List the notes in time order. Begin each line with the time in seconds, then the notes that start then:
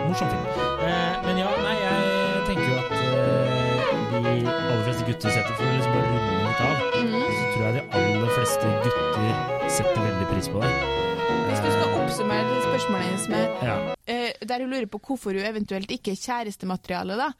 Already playing: A1
0.11 F#4 B4
0.21 B1 B2 F#3 A3 D#4 F#4
0.44 A4 C#5
0.54 C#2 B2 F#3 A3 D#4 F#4 B4 D#5
0.77 A4 C#5
0.89 D#2 B2 F#3 A3 D#4 F#4 B4
1.22 F#2 B2 F#3 A3 D#4 F#4 B4
1.44 B4 E5
1.56 E2 E3 G#3 B3 E4 G#4
1.89 F#2 E3 G#3 B3 E4 G#4
2.23 G#2 E3 G#3 B3 E4 G#4
2.55 B2 E3 G#3 B3 E4 G#4 B4 F#5
2.77 B4 E5
2.90 A2 C#3 E3 A3 C#4 G#4 A4 E5
3.12 A4 C#5
3.23 G#2 C#3 E3 A3 C#4 G#4
3.45 A4 E5
3.57 E2 C#3 E3 A3 C#4 G#4
3.78 G#4 B4
3.90 A1 C#3 E3 A3 C#4 G#4
4.11 A4 C#5
4.23 E1 E3 B3 D#4 G#4 C#5
4.45 E4 B4
4.58 G#1 E3 B3 D#4 G#4
4.91 D#2 E3 B3 D#4 G#4
5.24 B1 E3 B3 D#4 G#4 D#5 F#5
5.45 C#5 E5
5.58 A1 C#3 E3 A3 C#4 F#4 A4 E5
5.78 A4 C#5
5.92 C#2 C#3 E3 A3 C#4 F#4
6.11 A4 E5
6.26 F#2 C#3 E3 A3 C#4 F#4
6.45 C#5 F#5
6.60 E2 C#3 E3 A3 C#4 F#4
6.79 B4 E5
6.91 B2 E3 A3 E4 F#4 B4 E5
7.12 B4 F#5
7.26 G#2 B2 E3 A3 E4 F#4
7.60 A2 B2 E3 A3 E4 F#4
7.91 B2 B4 F#5
7.95 E3 A3 E4 F#4
8.14 B4 E5, muted upright bass stroke
8.26 G#2 D#3 F#3 B3 D#4 B4 D#5
8.30 G#4
8.48 G#4 C#5
8.61 F#2 D#3 F#3 B3 D#4 G#4
8.81 B4 D#5
8.94 D#2 D#3 F#3 B3 D#4 G#4
9.15 F#4 B4
9.28 B1 D#3 F#3 B3 D#4 G#4
9.48 G#4 C#5
9.59 C#2 C#3 E3 B3 C#4 G#4 C5 C#5
9.82 E4 B4
9.95 A1 C#3 E3 B3 C#4 G#4
10.28 B1 C#3 E3 B3 C#4 G#4
10.61 C#2 C#3 E3 B3 C#4 G#4 C#5 F#5
10.81 A#4 E5
10.95 F#2 C#3 E3 A#3 C#4 F#4
11.15 A#4 E5
11.28 F2 C#3 E3 A#3 C#4 F#4
11.49 G#4 C#5
11.61 F#2 C#3 E3 A#3 C#4 F#4 A#4 E5
11.96 C#3 E3 A#3 C#4 F#4 C#5
12.17 B4 E5
12.30 B2 E3 A3 E4 F#4
12.63 A2 B2 E3 A3 E4 F#4
12.97 G#2 B2 E3 A3 E4 F#4
13.30 F#2 B2 E3 A3 E4 F#4 C#5
13.54 F#3 B4
13.64 E2 E3 G#3 B3 C#4 G#4 C#5
13.87 B3 E5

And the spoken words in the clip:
Morsom film. Eh, men ja, nei, jeg tenker jo at uh, de aller fleste gutter setter For å liksom bare runde litt av, Mm. så tror jeg de aller fleste gutter setter veldig pris på det. Hvis du skal Eh, oppsummere spørsmålet hennes med ja. uh, Der hun lurer på hvorfor hun eventuelt ikke er kjærestemateriale, da.